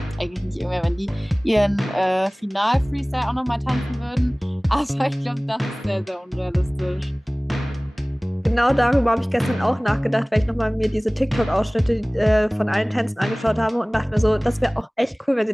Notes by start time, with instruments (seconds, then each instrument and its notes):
Already playing: fingered electric bass G#1
0.13 closed hi-hat
0.36 fingered electric bass G#1, closed hi-hat
0.60 fingered electric bass B1, closed hi-hat
0.83 kick, closed hi-hat
1.08 fingered electric bass G#1, snare, closed hi-hat
1.31 kick, closed hi-hat
1.55 fingered electric bass C#2, closed hi-hat
1.79 snare, closed hi-hat
2.03 closed hi-hat
2.26 closed hi-hat
2.51 closed hi-hat
2.74 fingered electric bass C#2, kick, closed hi-hat
2.98 closed hi-hat
3.22 closed hi-hat
3.46 fingered electric bass C#2, closed hi-hat
3.69 snare, closed hi-hat
3.94 closed hi-hat
4.17 fingered electric bass C#2, kick, closed hi-hat
4.41 fingered electric bass F#2, closed hi-hat
4.64 kick, closed hi-hat
4.89 fingered electric bass C#3, closed hi-hat
5.12 closed hi-hat
5.37 closed hi-hat
5.60 snare, closed hi-hat
5.84 fingered electric bass G#2, closed hi-hat
6.07 closed hi-hat
6.32 fingered electric bass B1, closed hi-hat
6.55 fingered electric bass C#2, kick, closed hi-hat
6.79 snare, closed hi-hat
7.02 closed hi-hat
7.27 fingered electric bass C#2, closed hi-hat
7.50 snare, closed hi-hat
7.74 closed hi-hat
7.98 fingered electric bass C#2, closed hi-hat
8.22 fingered electric bass F#2, closed hi-hat
8.45 kick, closed hi-hat
8.69 fingered electric bass C#2, snare, closed hi-hat
8.93 kick, closed hi-hat
9.17 fingered electric bass F#2, closed hi-hat
9.40 fingered electric bass F#2, snare, closed hi-hat
9.65 closed hi-hat
9.88 fingered electric bass C#3, kick, closed hi-hat
10.12 closed hi-hat
10.36 fingered electric bass G#1, kick, closed hi-hat
10.60 closed hi-hat
10.83 closed hi-hat
11.08 fingered electric bass G#1, closed hi-hat
11.31 snare, closed hi-hat
11.56 closed hi-hat
11.79 fingered electric bass G#1, kick, closed hi-hat
12.03 fingered electric bass B1, closed hi-hat
12.26 muted fingered electric bass stroke, kick, closed hi-hat
12.51 fingered electric bass G#2, closed hi-hat
12.74 closed hi-hat
12.98 closed hi-hat
13.21 snare, closed hi-hat
13.46 fingered electric bass D#2, closed hi-hat
13.69 closed hi-hat
13.94 fingered electric bass F#1, closed hi-hat
14.17 fingered electric bass G#1, kick, closed hi-hat
14.41 snare, closed hi-hat
14.64 closed hi-hat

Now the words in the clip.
eigentlich nicht irgendwer, wenn die ihren äh, Final-Freestyle auch nochmal tanzen würden. Aber ich glaube, das ist sehr, sehr unrealistisch. Genau darüber habe ich gestern auch nachgedacht, weil ich nochmal mir diese TikTok-Ausschnitte äh, von allen Tänzen angeschaut habe und dachte mir so, das wäre auch echt cool, wenn sie